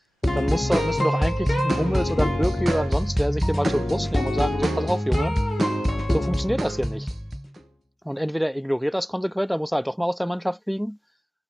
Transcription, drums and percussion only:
0.23 kick loud
0.23 closed hi-hat medium
0.23 tambourine soft
0.37 closed hi-hat soft
0.48 kick medium
0.48 closed hi-hat medium
0.48 tambourine medium
0.72 snare loud
0.72 clap medium
0.72 closed hi-hat medium
0.72 tambourine medium
0.95 closed hi-hat medium
0.95 tambourine medium
1.22 kick medium
1.22 closed hi-hat medium
1.22 tambourine medium
1.46 kick medium
1.46 closed hi-hat medium
1.58 closed hi-hat medium
1.70 snare loud
1.70 clap medium
1.70 closed hi-hat medium
1.70 tambourine medium
1.95 kick medium
1.95 closed hi-hat medium
1.95 tambourine soft
2.07 snare soft
2.19 kick medium
2.19 closed hi-hat medium
2.19 tambourine soft
2.43 kick medium
2.43 closed hi-hat medium
2.43 tambourine medium
2.67 snare medium
2.67 clap medium
2.67 closed hi-hat medium
2.67 tambourine medium
2.91 kick medium
2.91 closed hi-hat medium
2.91 tambourine medium
3.17 kick medium
3.17 closed hi-hat medium
3.17 tambourine soft
3.40 kick medium
3.40 closed hi-hat medium
3.40 tambourine soft
3.54 snare soft
3.54 closed hi-hat medium
3.65 snare loud
3.65 clap medium
3.65 closed hi-hat medium
3.65 tambourine medium
3.89 closed hi-hat medium
3.89 tambourine soft
4.03 snare soft
4.14 kick medium
4.14 closed hi-hat medium
4.14 tambourine soft
4.26 closed hi-hat soft
4.38 kick medium
4.38 closed hi-hat medium
4.38 tambourine soft
4.63 snare medium
4.63 clap medium
4.63 closed hi-hat medium
4.63 tambourine medium
4.87 snare soft
4.87 closed hi-hat medium
4.87 tambourine medium
5.12 kick medium
5.12 closed hi-hat medium
5.12 tambourine medium
5.36 kick medium
5.36 closed hi-hat medium
5.36 tambourine soft
5.60 snare loud
5.60 clap medium
5.60 closed hi-hat medium
5.60 tambourine medium
5.84 kick medium
5.84 closed hi-hat medium
5.84 tambourine soft
5.98 snare soft
6.09 kick loud
6.09 closed hi-hat medium
6.09 tambourine soft
6.22 closed hi-hat soft
6.34 kick medium
6.34 closed hi-hat medium
6.34 tambourine soft
6.59 snare loud
6.59 clap medium
6.59 closed hi-hat medium
6.59 tambourine medium
6.83 kick medium
6.83 closed hi-hat medium
6.83 tambourine medium
7.07 kick medium
7.07 closed hi-hat medium
7.07 tambourine medium
7.31 kick medium
7.31 closed hi-hat medium
7.31 tambourine soft
7.44 snare soft
7.44 closed hi-hat medium
7.55 snare loud
7.55 clap medium
7.55 closed hi-hat medium
7.55 tambourine medium
7.81 closed hi-hat medium
7.81 tambourine soft

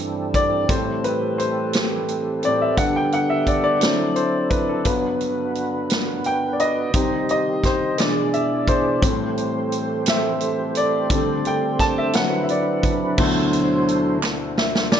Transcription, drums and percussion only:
0.34 kick medium
0.34 closed hi-hat soft
0.69 kick loud
0.69 closed hi-hat medium
1.04 closed hi-hat soft
1.39 closed hi-hat soft
1.73 snare medium
1.73 closed hi-hat medium
2.08 closed hi-hat soft
2.43 closed hi-hat soft
2.77 kick loud
2.77 closed hi-hat medium
3.12 closed hi-hat soft
3.47 kick medium
3.47 closed hi-hat soft
3.81 snare medium
3.81 closed hi-hat medium
4.16 closed hi-hat soft
4.50 kick medium
4.50 closed hi-hat soft
4.85 kick loud
4.85 closed hi-hat medium
5.21 closed hi-hat soft
5.55 closed hi-hat soft
5.90 snare medium
5.90 closed hi-hat medium
6.24 closed hi-hat soft
6.60 closed hi-hat soft
6.94 kick loud
6.94 closed hi-hat medium
7.29 closed hi-hat soft
7.64 kick medium
7.64 snare soft
7.64 closed hi-hat soft
7.98 snare medium
7.98 closed hi-hat medium
8.34 closed hi-hat soft
8.68 kick medium
8.68 closed hi-hat soft
9.02 kick loud
9.02 closed hi-hat medium
9.37 closed hi-hat soft
9.72 closed hi-hat soft
10.06 snare medium
10.06 closed hi-hat medium
10.40 closed hi-hat soft
10.75 closed hi-hat medium
11.10 kick loud
11.10 closed hi-hat medium
11.45 closed hi-hat soft
11.79 kick medium
11.79 snare soft
11.79 closed hi-hat soft
12.13 snare medium
12.13 closed hi-hat medium
12.49 closed hi-hat soft
12.83 kick medium
12.83 closed hi-hat soft
13.18 kick loud
13.18 crash medium
13.53 closed hi-hat soft
13.88 closed hi-hat soft
14.23 snare medium
14.23 clap loud
14.58 snare medium
14.75 snare medium
14.92 snare loud

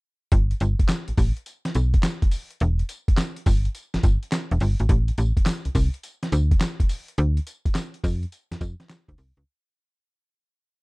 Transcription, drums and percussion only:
0.32 kick loud
0.32 closed hi-hat medium
0.51 closed hi-hat medium
0.60 closed hi-hat medium
0.60 tambourine medium
0.79 kick loud
0.79 closed hi-hat soft
0.88 snare loud
0.88 clap loud
0.88 closed hi-hat medium
0.88 tambourine loud
1.08 closed hi-hat medium
1.17 kick medium
1.17 open hi-hat medium
1.17 tambourine medium
1.37 closed hi-hat medium
1.46 closed hi-hat medium
1.46 tambourine medium
1.65 snare medium
1.65 closed hi-hat medium
1.75 closed hi-hat medium
1.75 tambourine medium
1.94 kick loud
1.94 closed hi-hat soft
2.03 snare loud
2.03 clap loud
2.03 closed hi-hat medium
2.03 tambourine medium
2.22 kick loud
2.22 closed hi-hat medium
2.31 open hi-hat medium
2.31 tambourine medium
2.51 closed hi-hat medium
2.60 closed hi-hat medium
2.79 closed hi-hat medium
2.89 closed hi-hat medium
2.89 tambourine medium
3.08 kick loud
3.08 closed hi-hat soft
3.17 snare loud
3.17 clap loud
3.17 closed hi-hat medium
3.17 tambourine loud
3.36 closed hi-hat medium
3.46 kick medium
3.46 open hi-hat medium
3.46 tambourine medium
3.65 closed hi-hat medium
3.75 closed hi-hat medium
3.75 tambourine medium
3.94 snare medium
3.94 closed hi-hat medium
4.03 kick loud
4.03 closed hi-hat medium
4.03 tambourine medium
4.23 closed hi-hat soft
4.32 snare loud
4.32 clap medium
4.32 closed hi-hat medium
4.32 tambourine loud
4.51 closed hi-hat medium
4.60 open hi-hat medium
4.60 tambourine medium
4.80 closed hi-hat medium
4.89 kick loud
4.89 closed hi-hat medium
5.08 closed hi-hat medium
5.18 closed hi-hat medium
5.18 tambourine medium
5.37 kick medium
5.37 closed hi-hat soft
5.46 snare loud
5.46 clap loud
5.46 closed hi-hat medium
5.46 tambourine loud
5.65 closed hi-hat medium
5.75 kick medium
5.75 open hi-hat medium
5.75 tambourine medium
5.94 closed hi-hat medium
6.03 closed hi-hat medium
6.03 tambourine medium
6.23 snare medium
6.23 closed hi-hat medium
6.32 closed hi-hat medium
6.32 tambourine medium
6.51 kick loud
6.51 closed hi-hat soft
6.60 snare loud
6.60 clap medium
6.60 closed hi-hat medium
6.60 tambourine loud
6.80 kick loud
6.80 closed hi-hat medium
6.89 open hi-hat medium
6.89 tambourine medium
7.08 closed hi-hat medium
7.18 closed hi-hat medium
7.37 closed hi-hat medium
7.47 closed hi-hat medium
7.47 tambourine medium
7.65 kick medium
7.65 closed hi-hat soft
7.75 snare loud
7.75 clap medium
7.75 closed hi-hat medium
7.75 tambourine loud
7.94 closed hi-hat medium
8.04 kick medium
8.04 open hi-hat medium
8.04 tambourine medium
8.23 closed hi-hat medium
8.32 closed hi-hat medium
8.32 tambourine medium
8.52 snare medium
8.52 closed hi-hat medium
8.61 kick loud
8.61 closed hi-hat medium
8.61 tambourine medium
8.80 snare medium
8.80 closed hi-hat soft
8.89 snare loud
8.89 clap loud
8.89 closed hi-hat medium
8.89 tambourine loud
9.08 kick loud
9.08 closed hi-hat medium
9.18 open hi-hat medium
9.18 tambourine medium
9.37 closed hi-hat medium

